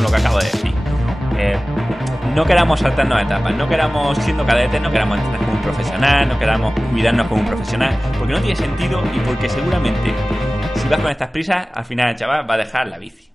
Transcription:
0.07 C2 G#3, closed hi-hat
0.17 A#2, snare, closed hi-hat
0.31 G#2, closed hi-hat
0.40 G#2, closed hi-hat, open hi-hat
0.53 G2, snare, closed hi-hat
0.62 A#1 A#2 G#3 D4 F4 A#4, closed hi-hat, impact
0.76 G#2, closed hi-hat
0.86 D3, closed hi-hat
0.98 A#2
1.08 A#3, closed hi-hat
1.21 C3
1.31 A#2, snare, closed hi-hat
1.44 A#2
1.54 G#2, closed hi-hat
1.67 D3
1.76 A#2, snare, closed hi-hat
1.89 A#3, snare
1.99 C3, closed hi-hat
2.12 A#2, closed hi-hat
2.22 A#2, open hi-hat
2.35 G#2
2.45 A#1 D3, closed hi-hat
2.57 A#2, snare
2.67 A#3, closed hi-hat
2.80 C3, snare
2.90 A#2, closed hi-hat
3.03 A#2, snare
3.12 G#2, closed hi-hat
3.26 D3
3.36 A#2, closed hi-hat
3.48 A#3, snare
3.58 C3, closed hi-hat
3.71 A#2, snare
3.80 A#2, closed hi-hat
3.94 G#2
4.03 D3, closed hi-hat
4.16 A#2, snare
4.26 A#1 A#3, closed hi-hat
4.39 C3, closed hi-hat
4.49 A#2, closed hi-hat
4.62 A#2
4.71 G#2, closed hi-hat
4.85 D3
4.94 A#2, snare, closed hi-hat
5.07 A#3
5.17 C3, closed hi-hat
5.30 A#2
5.40 A#2, snare, closed hi-hat
5.53 G#2, snare
5.63 D3, closed hi-hat
5.76 A#2, closed hi-hat
5.85 A#3, open hi-hat
5.99 C3
6.08 A#1 A#2, closed hi-hat
6.21 A#2, snare
6.32 G#2, closed hi-hat
6.44 D3, closed hi-hat
6.54 A#2, closed hi-hat
6.67 A#3
6.77 C3, snare, closed hi-hat
6.90 A#2
7.00 A#2, closed hi-hat
7.12 G#2, snare
7.22 F3, closed hi-hat
7.36 A#2, snare
7.46 A#3, closed hi-hat
7.58 D#3
7.67 A#2, closed hi-hat
7.81 F3, snare
7.90 G#1 G2 G#3 D#4 G4 C5, closed hi-hat
8.04 C3, closed hi-hat
8.13 G#2, closed hi-hat
8.27 G#3
8.35 A#2, closed hi-hat
8.49 G#2
8.58 G#2, snare, closed hi-hat
8.71 G2
8.81 C3, closed hi-hat
8.94 G#2
9.04 G#3, snare, closed hi-hat
9.16 A#2, snare
9.27 G#2, closed hi-hat
9.39 G#2, closed hi-hat
9.49 G2, open hi-hat
9.62 C3
9.72 G#1 G#2, closed hi-hat
9.85 G#3, snare
9.95 A#2, closed hi-hat
10.07 G#2, snare
10.17 G#2, closed hi-hat
10.30 G2, snare
10.40 C3, closed hi-hat
10.53 G#2
10.62 G#3, closed hi-hat
10.75 A#2, snare
10.85 G#2, closed hi-hat
10.97 G#2, snare

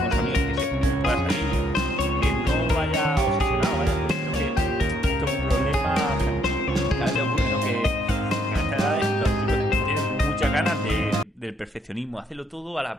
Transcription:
Already playing: F#2 F#3 C#4 F4 F#4
0.11 D2 A#3 A#4, kick, closed hi-hat
0.35 C#2 C#3 A#4, kick, closed hi-hat
0.58 C#5, closed hi-hat
0.71 C2
0.83 C#4, kick, closed hi-hat
0.94 C#2
1.05 F4 G#4, kick, snare, closed hi-hat
1.17 F2 G#4
1.29 G#2 A#4, snare, closed hi-hat
1.41 C#2
1.51 F3, kick, closed hi-hat
1.75 C2 C4 C5, snare, closed hi-hat
1.99 C#2 F3 C#5, closed hi-hat
2.22 C#2 C3 G#4, kick, snare, closed hi-hat
2.45 A#1 C#3 C5, kick, snare, closed hi-hat
2.69 D#2 D#3 A#4, kick, closed hi-hat
2.93 C#4 C#5, snare, closed hi-hat
3.04 D#3
3.17 G4, kick, snare, closed hi-hat
3.27 G2
3.40 G4 G#4, kick, closed hi-hat
3.50 A#1
3.63 A#2 A#4, snare, closed hi-hat
3.73 D#2
3.86 A#3, kick, snare, closed hi-hat
4.09 D#3 C#4 C5, snare, closed hi-hat
4.33 C#2 A#3 C#5, snare, closed hi-hat
4.57 D#2 F3 G4, kick, snare, closed hi-hat
4.80 D#2 D#3 A#4, kick, closed hi-hat
5.03 C#2 C#3 A#4, kick, closed hi-hat
5.27 C4 C#5, closed hi-hat
5.38 C2
5.50 C#4, kick, snare, closed hi-hat
5.62 C#2
5.73 G#4, kick, closed hi-hat
5.85 F2
5.96 G#2 A#4, snare, closed hi-hat
6.08 C#2
6.19 F3, kick, closed hi-hat
6.44 C2 C4 C5, snare
6.67 C#2 F3 C#5
6.75 snare
6.91 C#2 C#3 G#4, kick
7.07 snare
7.14 A#2 C4 C5
7.38 G#2 C4 C5, kick, crash
7.49 G#2
7.61 D#4, closed hi-hat
7.84 D#5, kick, closed hi-hat
8.09 G#2 D#3 C4 F5, kick, closed hi-hat
8.31 D#4 C5, snare, closed hi-hat
8.55 D#2 G#2 D#5, kick, snare, closed hi-hat
8.67 G#2
8.78 G#2 G4, snare, closed hi-hat
9.02 G#2 D#4 G4, snare, closed hi-hat
9.25 G#2 C4 G#4, kick, snare, closed hi-hat
9.48 C4 G4, kick, closed hi-hat
9.60 D#4
9.71 G#2 C4 C5, kick, closed hi-hat
9.84 G#2
9.96 D#4, snare, closed hi-hat
10.19 D#5, kick, closed hi-hat
10.42 G#2 D#3 C4 F5, kick, closed hi-hat
10.66 D#4 C5, snare, closed hi-hat
10.89 D#2 G#2 D#5, kick, closed hi-hat
11.02 G#2
11.12 G#2 F4, snare, closed hi-hat

